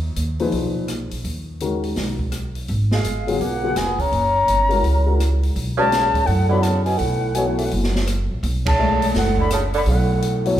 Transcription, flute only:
2.94 3.38 F5 medium
3.42 3.79 F#5 medium
3.77 4.03 G#5 medium
4.01 5.21 A#5 medium
5.79 6.28 A5 medium
6.26 6.49 F#5 medium
6.50 6.64 B5 medium
6.63 6.84 A5 medium
6.84 6.99 G#5 medium
6.98 7.37 F#5 medium
7.35 7.48 G#5 medium
7.46 7.59 F#5 medium
7.58 7.67 E5 medium
7.66 7.72 F#5 medium
8.68 9.12 A5 medium
9.18 9.38 F#5 medium
9.40 9.51 B5 medium
9.54 9.60 A5 medium
9.77 9.82 B5 medium
9.90 10.56 F#5 medium

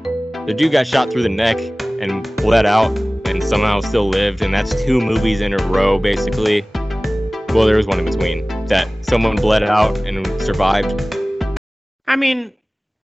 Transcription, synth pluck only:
0.05 0.49 E2 medium
0.34 0.46 B3 medium
0.34 0.47 E4 medium
0.34 0.47 G4 medium
0.63 1.07 B2 medium
0.92 1.05 B3 medium
0.92 1.05 E4 medium
0.92 1.05 G4 medium
1.22 1.66 E2 medium
1.50 1.63 B3 medium
1.50 1.63 E4 medium
1.50 1.63 G4 medium
1.80 2.24 B2 medium
2.09 2.21 B3 medium
2.09 2.21 E4 medium
2.09 2.22 G4 medium
2.67 2.73 E4 medium
2.67 2.74 G4 medium
2.82 2.93 A3 medium
2.82 2.94 C4 medium
2.82 2.94 E4 medium
2.82 2.94 G4 medium
3.25 3.31 E4 medium
3.25 3.32 A4 medium
3.40 3.52 A3 medium
3.40 3.52 C4 medium
3.40 3.52 E4 medium
3.40 3.52 G4 medium
3.83 3.96 A3 medium
3.83 3.96 C4 medium
3.83 3.96 E4 medium
3.83 3.96 G4 medium
4.42 4.48 E4 medium
4.42 4.48 A4 loud
4.57 4.68 A3 medium
4.57 4.68 C4 medium
4.57 4.68 E4 medium
4.57 4.69 A4 medium
5.00 5.06 E4 medium
5.00 5.07 G4 medium
5.15 5.26 G3 medium
5.15 5.27 B3 medium
5.15 5.27 E4 medium
5.15 5.27 G4 medium
5.58 5.64 E4 medium
5.58 5.65 G4 medium
5.73 5.85 G3 medium
5.73 5.85 B3 medium
5.73 5.85 E4 medium
5.73 5.85 G4 medium
6.16 6.29 G3 medium
6.16 6.29 B3 medium
6.16 6.29 E4 medium
6.16 6.29 G4 medium
6.75 6.81 E4 medium
6.75 6.81 G4 loud
6.90 7.01 G3 medium
6.90 7.01 B3 medium
6.90 7.01 E4 medium
6.90 7.02 G4 medium
7.33 7.39 E4 medium
7.33 7.40 G4 medium
7.48 7.59 A3 medium
7.48 7.60 C4 medium
7.48 7.60 E4 medium
7.48 7.60 G4 medium
7.91 7.97 E4 medium
7.91 7.98 G4 medium
8.06 8.18 A3 medium
8.06 8.18 C4 medium
8.06 8.18 E4 medium
8.06 8.18 A4 medium
8.49 8.62 A3 medium
8.49 8.62 C4 medium
8.49 8.62 E4 medium
8.49 8.62 A4 medium
9.08 9.14 E4 medium
9.08 9.14 A4 loud
9.23 9.34 A3 medium
9.23 9.34 C4 medium
9.23 9.35 E4 medium
9.23 9.35 G4 medium
9.66 9.72 E4 medium
9.66 9.73 G4 medium
9.81 9.92 G3 medium
9.81 9.93 B3 medium
9.81 9.93 E4 medium
9.81 9.93 G4 medium
10.24 10.31 E4 medium
10.24 10.31 G4 medium
10.40 10.51 G3 medium
10.40 10.51 B3 medium
10.40 10.51 E4 medium
10.40 10.51 G4 medium
10.82 10.95 G3 medium
10.82 10.95 B3 medium
10.82 10.95 E4 medium
10.82 10.95 G4 medium
11.41 11.47 E4 medium
11.41 11.47 G4 medium

